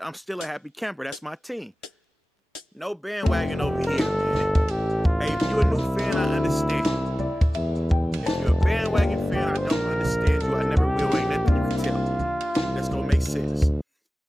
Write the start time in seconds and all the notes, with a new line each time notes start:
0.41 closed hi-hat
1.12 closed hi-hat
1.83 closed hi-hat
2.55 closed hi-hat
3.23 F1 A3 C4, kick, ride, maracas
3.28 G4 E5
3.48 maracas
3.59 F#4, high conga, low conga, maracas
3.63 G4
3.83 A#4, ride, maracas
3.97 G1 A4, snare, hi-hat pedal, ride, maracas
4.19 maracas
4.33 snare, low conga, maracas
4.55 kick, ride, maracas
4.68 A1 G4, ride, maracas
4.90 maracas
5.04 F4, kick, maracas
5.27 ride, high conga, maracas
5.40 C2, snare, hi-hat pedal, ride, maracas
5.61 kick, high conga, maracas
5.72 D#4, low conga, maracas
5.77 E4, snare
5.98 snare, ride, maracas
6.09 D2 A3 C4 E4, ride, maracas
6.13 E4 G4
6.33 maracas
6.47 high conga, low conga, maracas
6.69 ride, maracas
6.82 C2, snare, hi-hat pedal, ride, maracas
7.06 maracas
7.19 D5, low conga, maracas
7.41 kick, ride, maracas
7.54 E2 E5, ride, maracas
7.75 maracas
7.89 G5, kick, maracas
8.12 ride, high conga, maracas
8.25 F1 C5 A5, snare, hi-hat pedal, ride, maracas
8.47 kick, high conga, maracas
8.60 A4 A5, kick, low conga, maracas
8.84 G4, ride, maracas
8.94 A#3 D4, ride, maracas
8.98 G1 F4 G4, kick
9.18 maracas
9.32 G4, high conga, low conga, maracas
9.54 C5, ride, maracas
9.67 A#1 A#4, snare, hi-hat pedal, ride, maracas
9.91 maracas
10.05 low conga, maracas
10.27 kick, ride, maracas
10.40 C2 A4, ride, maracas
10.62 maracas
10.76 G4, kick, maracas
10.99 ride, high conga, maracas
11.12 A#1, snare, hi-hat pedal, ride, maracas
11.34 high conga, maracas
11.44 C2 A#3 D4 F4, kick, low conga, maracas
11.49 F4 G4
11.70 snare, ride, maracas
11.78 E4
11.83 F4, ride, maracas
12.06 maracas
12.19 high conga, low conga, maracas
12.41 ride, maracas
12.54 C2, snare, hi-hat pedal, ride, maracas
12.78 maracas
12.91 low conga, maracas
13.12 kick, ride, maracas
13.25 D2, ride, maracas
13.48 maracas
13.62 kick, maracas